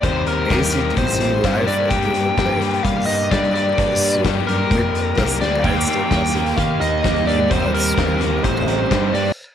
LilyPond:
<<
  \new Staff \with { instrumentName = "Lead electric guitar" } { \time 4/4 \key c \dorian \tempo 4 = 128 c''8 bes'4. c''4. d''8 | g''2 f''8 ees''8 d''8 d''8~ | d''4 r8 bes'2 d''8 | g''2 f''8 ees''4 d''8 |
c''8 bes'4. c''4. d''8 | }
  \new Staff \with { instrumentName = "Overdriven electric guitar" } { \time 4/4 \key c \dorian <g c' ees' g'>4 <g c' ees' g'>8 <c' ees' g'>4. <g c' ees' g'>8 <bes d' g'>8 | <bes d' g'>4 <bes d' g'>8 <d' g'>4. <bes d' g'>8 <d' g'>8 | <bes d' g'>4 <bes d' g'>8 <d' g'>4. <bes d' g'>8 <d' g'>8 | <bes ees' g'>4 <bes ees' g'>8 <ees' g'>4. <bes ees' g'>8 <ees' g'>8 |
<g c' ees' g'>4 <g c' ees' g'>8 <c' ees' g'>4. <g c' ees' g'>8 <bes d' g'>8 | }
  \new Staff \with { instrumentName = "Overdriven electric guitar" } { \time 4/4 \key c \dorian r1 | r1 | r1 | bes8 bes8 bes8 bes8 bes8 ees'8 bes8 bes8 |
g8 g8 c'8 g8 c'8 ees'8 g8 g8 | }
  \new Staff \with { instrumentName = "Picked electric bass" } { \clef bass \time 4/4 \key c \dorian ees,4 ees,4 a,,4 g,8 g,8~ | g,4 g,4 g8 g,8 g,4 | g,4 g,4 f,4 c,8 d,8 | ees,8 r8 ees,4 ees8 ees,8 ees,4 |
ees,4 ees,4 a,,4 g,8 g,8 | }
  \new DrumStaff \with { instrumentName = "Drums" } \drummode { \time 4/4 <hh bd>8 hh8 <hh bd sn>8 hh8 <hh bd>8 hh8 <hh bd sn>8 hh8 | <hh bd>16 hh16 hh8 <hh bd sn>8 hh16 hh16 <hh bd>8 hh8 <hh bd sn>16 hh16 hh8 | <hh bd>8 hh8 <hh bd sn>8 hh8 <hh bd>8 hh8 <hh bd sn>8 <hh sn>8 | <cymc bd>16 hh16 hh8 <hh bd sn>8 hh16 hh16 <hh bd>8 hh8 <hh bd sn>16 hh16 hh8 |
<hh bd>8 hh8 <hh bd sn>8 hh8 <hh bd>8 hh8 <hh bd sn>8 hh8 | }
>>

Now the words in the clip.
ACDC Live at River Plate ist, ist so mit das geilste, was ich jemals mir angeguckt habe.